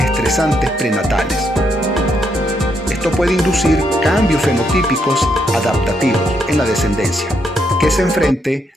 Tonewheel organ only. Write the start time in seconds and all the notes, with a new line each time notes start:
Already playing: A#4 C5 G5
0.26 A#4 C5 G5
0.52 A#4 C5 G5
0.92 A#4 C5 G5
1.30 A#4 C5 G5
1.56 A#4 C5 G#5
2.34 A#4 C5 G5
2.61 A#4 C5 G5
3.01 A#4 C5 G5
3.39 A#4 C5 G5
3.65 G4 D5 F5
4.43 G4 D5 F5
4.70 G4 D5 F5
5.10 G4 D5 F5
5.48 G#4 A#4 F5
5.73 G#4 A#4 F5
6.52 G#4 A#4 F5
6.78 G#4 A#4 F5
7.18 G#4 A#4 F5
7.56 G#4 A#4 F5
7.82 A#4 C5 G#5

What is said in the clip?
estresantes prenatales esto puede inducir cambios fenotípicos adaptativos en la descendencia, que se enfrente